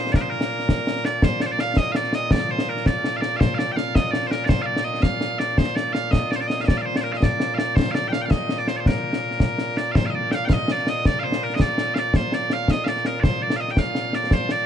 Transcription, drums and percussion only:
0.05 snare
0.14 concert bass drum, snare
0.41 snare
0.59 snare
0.69 concert bass drum, snare
0.78 snare
0.87 snare
0.96 snare
1.05 snare
1.22 concert bass drum, snare
1.40 snare
1.59 snare
1.77 concert bass drum, snare
1.95 snare
2.04 snare
2.13 snare
2.31 concert bass drum, snare
2.59 snare
2.77 snare
2.86 concert bass drum, snare
3.04 snare
3.22 snare
3.41 concert bass drum, snare
3.59 snare
3.77 snare
3.95 concert bass drum, snare
4.13 snare
4.22 snare
4.31 snare
4.49 concert bass drum, snare
4.76 snare
4.94 snare
5.03 concert bass drum, snare
5.21 snare
5.40 snare
5.58 concert bass drum, snare
5.76 snare
5.95 snare
6.13 concert bass drum, snare
6.32 snare
6.41 snare
6.50 snare
6.68 concert bass drum, snare
6.96 snare
7.14 snare
7.22 concert bass drum, snare
7.40 snare
7.59 snare
7.77 concert bass drum, snare
7.95 snare
8.13 snare
8.31 concert bass drum, snare
8.49 snare
8.58 snare
8.68 snare
8.86 concert bass drum, snare
9.13 snare
9.31 snare
9.40 concert bass drum, snare
9.58 snare
9.77 snare
9.95 concert bass drum, snare
10.32 snare
10.50 concert bass drum, snare
10.68 snare
10.78 snare
10.87 snare
11.05 concert bass drum, snare
11.32 snare
11.50 snare
11.60 concert bass drum, snare
11.78 snare
11.96 snare
12.14 concert bass drum, snare
12.32 snare
12.50 snare
12.68 concert bass drum, snare
12.86 snare
12.96 snare
13.05 snare
13.24 concert bass drum, snare
13.50 snare
13.68 snare
13.77 concert bass drum, snare
13.95 snare
14.13 snare
14.31 concert bass drum, snare
14.49 snare

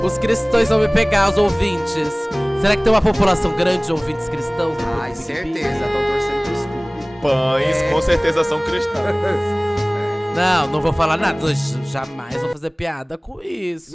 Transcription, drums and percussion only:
0.63 brush sweep, snare
1.48 snare, hi-hat pedal
1.76 snare
2.03 snare
2.31 brush sweep, snare
3.13 snare, hi-hat pedal
3.41 snare
3.69 snare
3.95 brush sweep, snare
4.78 snare, hi-hat pedal
5.34 snare
5.61 brush sweep, snare
6.44 snare, hi-hat pedal
7.00 snare
7.28 brush sweep, snare
8.11 snare, hi-hat pedal
8.67 kick, snare
8.94 brush sweep, snare
9.77 snare, hi-hat pedal
10.34 snare
10.62 brush sweep, snare
11.46 snare, hi-hat pedal
12.03 snare
12.30 brush sweep, snare

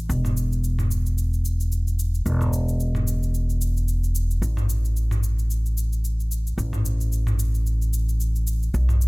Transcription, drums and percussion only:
0.10 shaker
0.25 mid tom, shaker
0.37 shaker
0.52 shaker
0.64 shaker
0.79 mid tom, shaker
0.91 shaker
1.06 shaker
1.18 shaker
1.33 shaker
1.45 shaker
1.60 shaker
1.72 shaker
1.88 shaker
1.99 shaker
2.14 shaker
2.26 shaker
2.41 mid tom, shaker
2.53 shaker
2.69 shaker
2.80 shaker
2.95 mid tom, shaker
3.07 shaker
3.23 shaker
3.34 shaker
3.50 shaker
3.61 shaker
3.77 shaker
3.88 shaker
4.04 shaker
4.15 shaker
4.31 shaker
4.43 shaker
4.57 mid tom, shaker
4.69 shaker
4.85 shaker
4.97 shaker
5.11 mid tom, shaker
5.23 shaker
5.39 shaker
5.51 shaker
5.66 shaker
5.78 shaker
5.93 shaker
6.05 shaker
6.20 shaker
6.32 shaker
6.47 shaker
6.59 shaker
6.73 mid tom, shaker
6.85 shaker
7.01 shaker
7.12 shaker
7.27 mid tom, shaker
7.39 shaker
7.55 shaker
7.66 shaker
7.82 shaker
7.93 shaker
8.09 shaker
8.20 shaker
8.36 shaker
8.47 shaker
8.63 shaker
8.74 shaker
8.89 mid tom, shaker
9.01 shaker

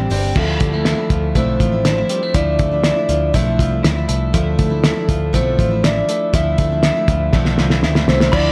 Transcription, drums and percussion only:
0.11 open hi-hat
0.36 kick, crash
0.60 kick, closed hi-hat
0.85 snare, closed hi-hat
1.10 kick, closed hi-hat
1.35 kick, closed hi-hat
1.60 kick, closed hi-hat
1.85 snare, closed hi-hat
2.09 closed hi-hat
2.34 kick, closed hi-hat
2.59 kick, closed hi-hat
2.84 snare, closed hi-hat
3.09 closed hi-hat
3.34 kick, closed hi-hat
3.59 kick, closed hi-hat
3.84 snare, closed hi-hat
4.09 closed hi-hat
4.34 kick, closed hi-hat
4.59 kick, closed hi-hat
4.84 snare, closed hi-hat
5.09 kick, closed hi-hat
5.34 kick, closed hi-hat
5.59 kick, closed hi-hat
5.84 snare, closed hi-hat
6.09 closed hi-hat
6.34 kick, closed hi-hat
6.58 kick, closed hi-hat
6.83 snare, closed hi-hat
7.08 kick, closed hi-hat
7.33 kick, snare
7.45 snare
7.58 snare
7.70 snare
7.83 snare
7.95 snare
8.08 snare
8.20 snare
8.33 kick, crash

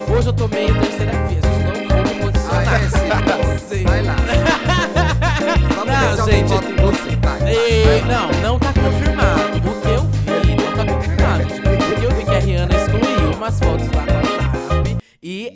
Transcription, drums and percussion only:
0.08 closed hi-hat
0.21 closed hi-hat
0.37 snare, closed hi-hat
0.52 closed hi-hat
0.68 kick, closed hi-hat
0.83 snare
0.99 closed hi-hat
1.13 closed hi-hat
1.29 closed hi-hat
1.43 kick, closed hi-hat
1.60 closed hi-hat
1.74 closed hi-hat
1.90 kick, closed hi-hat
2.05 snare
2.21 closed hi-hat
2.35 kick, open hi-hat
2.51 closed hi-hat
2.65 closed hi-hat
2.82 snare, closed hi-hat
2.96 kick, closed hi-hat
3.13 closed hi-hat
3.27 snare
3.43 kick, closed hi-hat
3.58 closed hi-hat
3.73 closed hi-hat
3.88 kick, closed hi-hat
4.04 closed hi-hat
4.18 kick, closed hi-hat
4.34 kick, closed hi-hat
4.49 snare
4.65 closed hi-hat
4.79 open hi-hat
4.96 closed hi-hat
5.09 closed hi-hat
5.26 snare, closed hi-hat
5.40 closed hi-hat
5.56 kick, closed hi-hat
5.70 snare
5.87 closed hi-hat
6.01 closed hi-hat
6.17 closed hi-hat
6.32 kick, closed hi-hat
6.47 closed hi-hat
6.62 closed hi-hat
6.78 kick, closed hi-hat
6.93 snare
7.09 closed hi-hat
7.23 kick, open hi-hat
7.40 closed hi-hat
7.54 closed hi-hat
7.70 snare, closed hi-hat
7.84 kick, closed hi-hat
8.01 closed hi-hat
8.32 snare
8.62 snare
8.76 kick, crash
8.92 closed hi-hat
9.06 kick, closed hi-hat
9.22 kick, closed hi-hat
9.36 snare
9.53 closed hi-hat
9.66 open hi-hat
9.83 closed hi-hat
9.97 closed hi-hat
10.13 snare, closed hi-hat
10.28 closed hi-hat
10.44 kick, closed hi-hat
10.58 snare
10.75 closed hi-hat
10.88 closed hi-hat
11.04 closed hi-hat
11.19 kick, closed hi-hat
11.35 closed hi-hat
11.49 closed hi-hat
11.65 kick, closed hi-hat
11.80 snare
11.97 closed hi-hat
12.10 kick, open hi-hat
12.27 closed hi-hat
12.41 closed hi-hat
12.57 closed hi-hat
12.71 kick, closed hi-hat
12.89 closed hi-hat
13.03 snare
13.18 kick, closed hi-hat
13.33 closed hi-hat
13.49 closed hi-hat
13.63 kick, closed hi-hat
13.79 closed hi-hat
13.93 kick, closed hi-hat
14.09 kick, closed hi-hat
14.23 snare
14.40 closed hi-hat
14.54 open hi-hat
14.71 closed hi-hat
14.85 closed hi-hat

